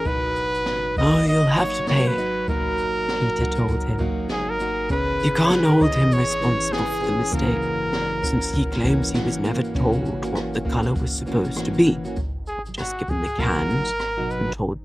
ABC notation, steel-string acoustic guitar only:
X:1
M:4/4
L:1/16
Q:"Swing 16ths" 1/4=99
K:B
V:1 name="Steel-string acoustic guitar"
[B,,F,DF]6 [F,A,DF]4 [F,A,DF]2 [F,A,DF]2 [F,DF]2 | [B,,F,A,DF]6 [F,A,DF]4 [F,A,DF]2 [F,A,DF]2 [F,A,DF]2 | [C,E,B,CG]6 [E,B,CG]4 [E,B,CG]2 [E,B,CG]2 [E,B,CG]2 | [F,,C,E,A,CF]6 [E,A,CF]4 [E,A,CF]2 [E,A,CF]2 [E,A,CF]2 |
[F,,C,E,A,CF]3 [E,A,CF]3 [E,A,CF]4 [E,A,CF]2 [E,A,CF]3 [E,A,CF] | [B,,F,]2 z [B,,F,]2 z [B,,F,]2 [B,,F,A,DF]3 [B,,F,]2 [B,,F,DF]3 |]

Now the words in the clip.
Oh, you'll have to pay it, Peter told him. You can't hold him responsible for the mistake since he claims he was never told what the colour was supposed to be, but just given the cans and told